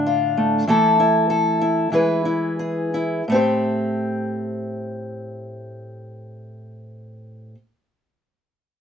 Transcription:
0.00 0.68 A2 soft
0.00 0.67 D3 medium
0.00 0.64 D4 soft
0.07 0.64 F4 soft
0.37 0.64 A3 soft
0.67 1.90 E3 medium
0.67 1.90 A3 soft
0.67 0.99 E4 soft
0.67 1.29 A4 medium
1.00 1.60 E4 soft
1.30 1.93 A4 soft
1.61 1.90 E4 soft
1.92 3.22 E3 soft
1.92 3.22 G#3 soft
1.92 2.24 E4 soft
1.92 2.58 G#4 soft
1.92 3.23 B4 soft
2.25 2.92 E4 soft
2.59 3.23 G#4 soft
2.94 3.23 E4 soft
3.28 7.54 A2 soft
3.28 7.55 A3 soft
3.28 7.56 C4 soft
3.34 7.57 G4 soft
3.34 7.57 C5 soft

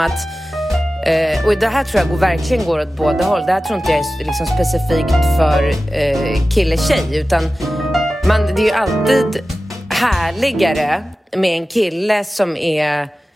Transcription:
0.07 0.68 D#2 medium
0.07 0.49 G5 medium
0.07 brush sweep soft
0.07 snare soft
0.53 0.71 D#5 medium
0.69 1.31 D2 medium
0.69 1.30 F5 medium
0.69 snare medium
0.69 hi-hat pedal medium
1.12 snare soft
1.33 1.94 C2 medium
1.33 2.35 D5 medium
1.33 brush sweep soft
1.33 snare soft
1.96 2.56 C#2 medium
1.96 2.59 D#3 medium
1.96 2.59 A#3 soft
1.96 2.59 D4 soft
1.96 2.59 G4 medium
1.96 snare medium
1.96 hi-hat pedal medium
2.38 snare soft
2.59 3.20 D2 medium
2.59 brush sweep soft
2.59 snare soft
3.00 3.19 E3 medium
3.00 3.19 B3 medium
3.00 3.19 C4 medium
3.00 3.20 F#4 medium
3.00 3.22 E5 medium
3.20 3.82 E2 medium
3.20 3.25 F5 medium
3.20 snare medium
3.20 hi-hat pedal medium
3.25 3.64 F#5 medium
3.65 3.85 G#5 medium
3.83 4.45 C2 medium
3.83 4.25 A5 loud
3.83 brush sweep soft
3.83 snare soft
4.28 4.48 G#5 loud
4.46 5.07 A1 medium
4.46 snare medium
4.46 hi-hat pedal medium
4.51 4.89 F#5 medium
4.89 5.68 D#3 medium
4.89 5.68 A#3 medium
4.89 5.69 C#4 medium
4.89 5.69 F4 medium
4.89 5.07 E5 medium
5.09 5.70 C#2 medium
5.09 5.13 E5 medium
5.09 brush sweep soft
5.09 snare soft
5.13 5.52 F5 loud
5.50 5.65 C#5 loud
5.50 snare soft
5.71 6.33 G#1 medium
5.71 snare medium
5.71 hi-hat pedal medium
6.13 6.33 D#3 medium
6.13 6.33 A#3 medium
6.13 6.33 C#4 medium
6.13 6.34 F4 medium
6.13 snare soft
6.34 6.96 A#1 medium
6.34 brush sweep soft
6.34 snare soft
6.77 6.96 D#3 medium
6.77 6.96 A#3 medium
6.77 6.96 C#4 medium
6.77 6.97 D#4 medium
6.97 7.58 C#2 medium
6.97 snare medium
6.97 hi-hat pedal medium
7.39 snare soft
7.60 7.99 C2 medium
7.60 7.99 D3 medium
7.60 7.99 A#3 medium
7.60 7.99 C4 medium
7.60 7.99 D#4 medium
7.60 brush sweep medium
7.60 snare soft
7.80 8.01 D#5 medium
7.94 8.09 F5 loud
8.10 8.22 D5 medium
8.23 8.62 D#2 medium
8.23 8.45 D#5 medium
8.23 snare medium
8.23 hi-hat pedal soft
8.40 8.63 G4 medium
8.56 8.71 A#4 medium
8.65 muted upright bass stroke soft
8.65 snare soft
8.71 8.83 D5 medium
8.86 9.47 F2 medium
8.86 9.24 D#3 medium
8.86 9.24 G3 medium
8.86 9.24 A3 medium
8.86 9.24 F4 medium
8.86 9.07 D#5 loud
8.86 brush sweep soft
8.86 snare soft
9.05 9.18 A4 loud
9.49 9.88 G2 medium
9.49 hi-hat pedal medium
9.49 high tom soft
9.70 snare medium
9.91 muted upright bass stroke soft
9.91 snare medium
10.12 10.73 F2 medium
10.12 brush sweep soft
10.12 kick medium
10.12 snare soft
10.12 crash medium
10.54 10.73 C3 medium
10.54 10.73 F3 medium
10.54 10.73 A3 medium
10.54 10.73 E4 medium
10.75 11.14 E2 medium
10.75 snare soft
10.75 hi-hat pedal medium

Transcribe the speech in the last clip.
att Eh, och det här tror jag går, verkligen går åt båda håll. Det här tror inte jag är liksom specifikt för eh, kille-tjej, utan man, det är ju alltid härligare med en kille som är